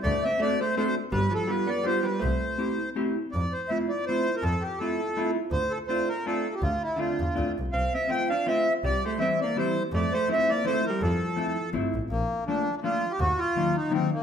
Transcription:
X:1
M:3/4
L:1/16
Q:"Swing" 1/4=164
K:C
V:1 name="Accordion"
d2 e2 d2 c2 c2 z2 | B2 A2 B2 d2 c2 B2 | c8 z4 | [K:F] d2 c2 e2 d2 c3 B |
A2 G2 A6 z2 | c2 A2 c2 B2 A3 G | F2 E2 F6 z2 | f2 e2 g2 f2 e3 z |
d2 c2 e2 d2 c3 z | d2 c2 e2 d2 c2 B2 | A8 z4 | [K:Bb] B,4 D3 D F3 G |
_G2 F4 E2 C2 B,2 |]
V:2 name="Hollow-body jazz guitar"
z4 [CD^FA]2 z2 [CDFA]2 z2 | z4 [B,DFG]2 z2 [B,DFG]2 z2 | z4 [A,CEG]2 z2 [A,CEG]2 z2 | [K:F] z4 [A,CEF]2 z2 [A,CEF]2 z2 |
z4 [A,CEF]2 z2 [A,CEF]2 z2 | z4 [A,CDF]2 z2 [A,CDF]2 z2 | z4 [A,CDF]2 z2 [A,CDF]2 z2 | z4 [F,A,CF]2 z2 [F,A,CF]2 z2 |
z4 [E,G,CE]2 z2 [E,G,CE]2 z2 | z4 [F,A,CE]2 z2 [F,A,CE]2 z2 | z4 [F,A,CE]2 z2 [F,A,CE]2 z2 | [K:Bb] z4 [F,A,B,D]2 z2 [F,A,B,D]2 z2 |
z4 [E,_G,B,E]2 z2 [E,G,B,E]2 z2 |]
V:3 name="Hollow-body jazz guitar"
A,2 C2 A,2 A,2 A,2 z2 | G,2 F,2 G,2 B,2 G,2 G,2 | A,8 z4 | [K:F] z12 |
z12 | z12 | z4 D,6 z2 | C2 C2 C2 D2 C3 z |
G,2 A,2 C2 B,2 G,3 z | A,2 A,2 C2 B,2 A,2 G,2 | F,8 z4 | [K:Bb] z12 |
z12 |]
V:4 name="Double bass" clef=bass
D,,12 | G,,,12 | C,,12 | [K:F] F,,12 |
F,,12 | D,,12 | D,,6 E,,2 D,,2 C,,2 | C,,12 |
C,,12 | F,,12 | F,,8 G,,,2 A,,,2 | [K:Bb] B,,,12 |
E,,12 |]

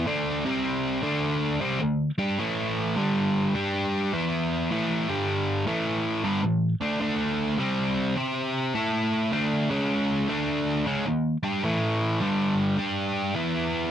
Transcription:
X:1
M:4/4
L:1/8
Q:"Swing" 1/4=104
K:D
V:1 name="Overdriven electric guitar" clef=bass
[D,A,D] [=C,G,=C]2 [D,A,D]2 [C,G,C] [D,A,] [G,DG] | [A,,E,A,]2 [G,,D,G,]2 [G,DG]2 [E,B,E]2 | [A,,E,A,] [G,,D,G,]2 [A,,E,A,]2 [G,,D,G,] [A,,E,] [D,A,D] | [D,A,D]2 [=C,G,=C]2 [CG=c]2 [A,EA]2 |
[D,A,D] [C,^G,C]2 [D,A,D]2 [C,G,C] [^D,^A,] [=G,=DG] | [A,,E,A,]2 [G,,D,G,]2 [G,DG]2 [E,B,E]2 |]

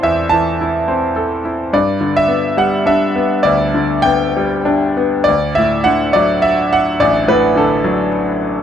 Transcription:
X:1
M:3/4
L:1/16
Q:1/4=105
K:Dmix
V:1 name="Grand piano"
e2 a6 z4 | d3 e3 f2 e4 | d4 g4 z4 | d2 e2 f2 d2 e2 f2 |
d2 B2 A4 z4 |]
V:2 name="Grand piano" clef=bass
[E,,CEA]2 E,2 E2 C2 A2 E2 | G,,2 D,2 B,2 G,2 D2 B,2 | D,,2 D,2 B,2 G,2 D2 B,2 | D,,2 A,,2 D,2 F,6 |
A,,,2 A,,2 D,2 F,6 |]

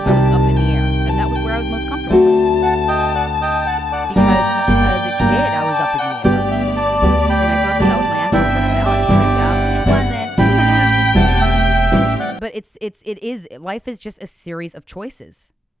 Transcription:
X:1
M:4/4
L:1/8
Q:1/4=116
K:Gm
V:1 name="Violin"
a2 g2 a g3 | a8 | b2 g2 b2 a g | [K:G] d8 |
e4 f4 | g8 |]
V:2 name="Bandoneon"
[Gd] z6 z | z2 [^fa] [eg] [df] [eg] [fa] [df] | [dg]6- [dg] [d^f] | [K:G] [dg] [eg] [da]2 [gb]2 [da]2 |
[eg]2 [Gd]4 z2 | [gb]3 [fa] [eg]3 [df] |]
V:3 name="String section"
z8 | z8 | z8 | [K:G] [A,B,G]3 [A,B,G]3 [A,B,G] z |
[CDE]3 [CDE]3 [CDE] z | [A,CG]3 [A,CG]3 [A,CG] z |]
V:4 name="Nylon-string guitar"
[C,E,G,DG]8 | [D,A,C^F]8 | [G,B,D] z [G,B,D] z [G,B,D] z3 | [K:G] [D,G,B,G] z2 [D,G,B,G] z2 [D,G,B,G] z |
[C,E,G,DE] z2 [C,E,G,DE] z2 [C,E,G,DE] z | [E,G,CE] z2 [E,G,CE] z2 [E,G,CE] z |]
V:5 name="Upright bass" clef=bass
C,,8 | D,,8 | G,,, z G,,, z G,,, z3 | [K:G] G,,,3 D,,3 G,,, z |
G,,,3 G,,,3 G,,, z | A,,,3 E,,,3 A,,, z |]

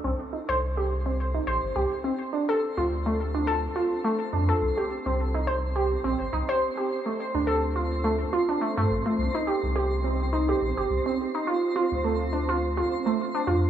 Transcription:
X:1
M:4/4
L:1/16
Q:"Swing 16ths" 1/4=105
K:Dphr
V:1 name="Synth texture"
[Cc]16- | [Cc]16- | [Cc]16- | [Cc]16- |
[Cc]16- | [Cc]16 |]
V:2 name="Synth pluck"
C z E c z G z C z E c z G z C z | D A z F z A, z D A z F z A, z D A | z G z C z E c z G z C z E c z G | z A, z D A z F z A, z F D A, A, z A, |
z E G z G z C z E G z G z C z E | F z F z A, z D F z F z A, z D F z |]
V:3 name="Sub bass" clef=bass
C,, z2 C,,6 z B,,, G,,, C,, z3 | z3 D,,6 z4 z F,, z | C,, z2 C,,6 z B,,, G,,, C,, z3 | z3 D,,6 z4 G,, A,,, z |
C,, z2 C,,6 z B,,, G,,, C,, z3 | z3 D,,6 z4 z F,, z |]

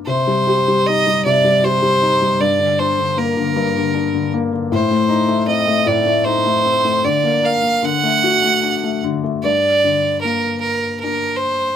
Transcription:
X:1
M:3/4
L:1/16
Q:1/4=77
K:Gm
V:1 name="Fiddle"
c4 e2 d2 c4 | d2 c2 B6 z2 | c4 e2 d2 c4 | d2 f2 ^f6 z2 |
d4 B2 B2 B2 c2 |]
V:2 name="Felt piano"
C, G, G G, E G, C, G, G G, E G, | G,, D, D D, B, D, G,, D, D D, B, D, | A,, A, E A, C A, A,, A, E A, C A, | D, B, B B, D, A, ^F A, D A, D, A, |
G,,2 D,2 B,4 D4 |]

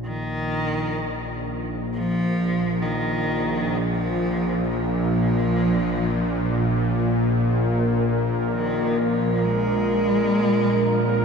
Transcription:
X:1
M:4/4
L:1/8
Q:1/4=64
K:none
V:1 name="Synth texture"
z8 | z8 | _B8 |]
V:2 name="Cello" clef=bass
_E,3 z F,2 E,2 | F,2 F,4- F, z | z2 _E, F, _A,4 |]
V:3 name="Synth drone" clef=bass
[_B,,,_B,,]8- | [_B,,,_B,,]8- | [_B,,,_B,,]8 |]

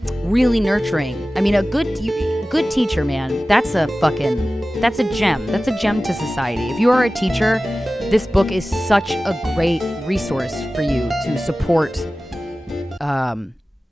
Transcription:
X:1
M:4/4
L:1/16
Q:"Swing" 1/4=166
K:F
V:1 name="Steel-string acoustic guitar"
z6 A4 c2 A2 A2 | z6 A4 ^c2 A2 A2 | z6 A4 c2 A2 A2 | z2 c2 B2 _A2 =A2 c2 d2 e2 |
f2 g2 b2 _a2 (3=a2 b2 a2 g2 f2 | (3e2 f2 e2 d2 c2 B2 z6 | a4 g2 f2 ^f2 g2 e2 _e2 | d2 e2 f2 _e2 =e2 f2 (3e2 d2 B2 |
A2 c2 z2 f2 g6 f2 |]
V:2 name="Steel-string acoustic guitar"
[F,CDA]2 z2 [F,CDA] z3 [F,CDA]2 z2 [F,CDA] z3 | [E,G,^CEA]2 z2 [E,G,CEA] z3 [E,G,CEA]2 z2 [E,G,CEA] z3 | [D,F,CDA]2 z2 [D,F,CDA] z3 [D,F,CDA]2 z2 [D,F,CDA] z3 | [D,A,C^FA]2 z2 [D,A,CFA] z3 [D,A,CFA]2 z2 [D,A,CFA] z3 |
[D,F,B,DG]2 z2 [D,F,B,DG] z3 [D,F,B,DG]2 z2 [D,F,B,DG] z3 | [C,G,B,EG]2 z2 [C,G,B,EG] z3 [C,G,B,EG]2 z2 [C,G,B,EG] z3 | [F,CDA]2 z2 [F,CDA] z3 [D,A,C^FA]2 z2 [D,A,CFA] z3 | [D,F,B,DG]2 z2 [D,F,B,DG] z3 [C,G,B,EG]2 z2 [C,G,B,EG] z3 |
[F,CDA]2 z2 [F,CDA] z3 [F,CDA]2 z2 [F,CDA] z3 |]
V:3 name="Upright bass" clef=bass
F,,,8 C,,8 | A,,,8 E,,8 | D,,8 A,,,8 | D,,8 A,,,8 |
G,,,8 D,,8 | C,,8 G,,,8 | F,,8 D,,8 | G,,,8 C,,8 |
F,,4 E,,4 D,,4 F,,4 |]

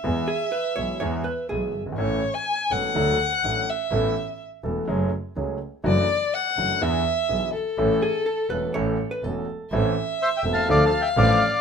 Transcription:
X:1
M:4/4
L:1/16
Q:1/4=124
K:A
V:1 name="Bandoneon"
z16 | z16 | z16 | z16 |
z16 | [K:Am] z4 (3[ce]2 [eg]2 [fa]2 (3[df]2 [fa]2 [eg]2 [df]4 |]
V:2 name="Violin"
e12- e2 z2 | c3 g3 f8 e2- | e4 z12 | d4 f4 e6 A2- |
A12 z4 | [K:Am] e8 f8 |]
V:3 name="Hollow-body jazz guitar"
z2 G2 B2 c2 c2 B2 G3 z | z16 | z16 | z16 |
z2 G2 A2 B2 c3 B A4 | [K:Am] z16 |]
V:4 name="Grand piano" clef=bass
[E,,E,G,B,G]2 z4 [B,,,B,,E,G,B,G]2 [E,,E,G,B,G]2 z2 [B,,,B,,E,G,B,G]2 z/2 F,,,/2 =G,,,/2 ^G,,,/2 | [A,,,A,,E,A,CA]2 z4 [E,,,E,,E,A,CA]2 [D,,D,F,A,DA]2 z2 [A,,,A,,F,A,DA]2 z2 | [A,,,A,,E,A,B,A]2 z4 [E,,,E,,E,A,B,A]2 [F,,F,A,CG]2 z2 [C,,C,F,A,CG]2 z2 | [F,,E,F,A,DF]2 z4 [F,,E,F,A,DF]2 [E,,E,B,DG]2 z2 [B,,,B,,E,B,DG]2 z2 |
[A,,,A,,E,A,CA]2 z4 [E,,,E,,E,A,CA]2 [A,,,A,,E,A,CA]2 z2 [E,,,E,,E,A,CA]2 z2 | [K:Am] [A,,,A,,E,A,CA]2 z4 [E,,,E,,E,A,CA]2 [D,,D,F,A,DA]2 z2 [A,,,A,,F,A,DA]2 z2 |]
V:5 name="Double bass" clef=bass
E,,2 z4 B,,,2 E,,2 z2 B,,,2 =G,,,2 | A,,,2 z4 E,,,2 D,,2 z2 A,,,2 z2 | A,,,2 z4 E,,,2 F,,,2 z2 C,,2 z2 | F,,,2 z4 F,,,2 E,,2 z2 B,,,2 z2 |
A,,,2 z4 E,,,2 A,,,2 z2 E,,,2 z2 | [K:Am] A,,,2 z4 E,,,2 D,,2 z2 A,,,2 z2 |]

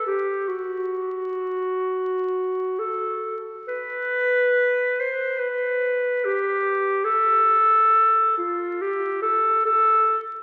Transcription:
X:1
M:4/4
L:1/8
Q:1/4=69
K:Am
V:1 name="Clarinet"
G ^F4- F A z | B3 c B2 G2 | A3 F G A A z |]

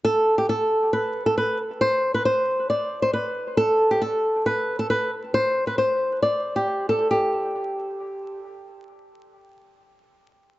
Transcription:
X:1
M:4/4
L:1/16
Q:1/4=136
K:Am
V:1 name="Nylon-string guitar"
A3 G A4 B3 A B2 z2 | c3 B c4 d3 c B4 | A3 G A4 B3 A B2 z2 | c3 B c4 d3 G3 A2 |
G12 z4 | z16 |]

